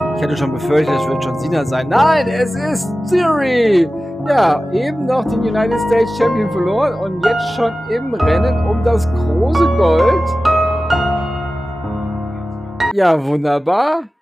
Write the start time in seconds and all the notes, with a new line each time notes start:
Already playing: F2 C3 D#3 C4 F4 G#4 D#5 G#5 A#5 D#6
0.13 G#4
0.38 D#4
0.63 F4
0.87 D#3 C5 G5 C6
1.14 C3
1.40 D#3
1.67 C3
1.94 F#2 A#4 E5 A#5
2.26 F#3
2.55 C#3
2.82 G#3
3.12 E4
3.39 G#4
3.64 C#4
3.93 E4
4.19 C#3 C#5 G#5
4.26 E6 G#6
4.46 F#3
4.75 C#3
5.00 F#3
5.25 G#1 G#2
5.71 A#4 A#5
6.21 D#3 C5 C6
7.23 F5 F6
8.20 D#1 D#2 D#5 D#6
9.13 A#2
9.55 C#5 C#6
9.99 C5 C6
10.45 D#5 D#6
10.90 C#2 F5 F6
11.84 G#2
12.80 A#5 A#6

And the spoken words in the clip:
Ich hatte schon befürchtet, es wird schon Sina sein. Nein, es ist Theory. Ja, eben noch den United States Champion verloren und jetzt schon im Rennen um das große Gold. Ja, wunderbar.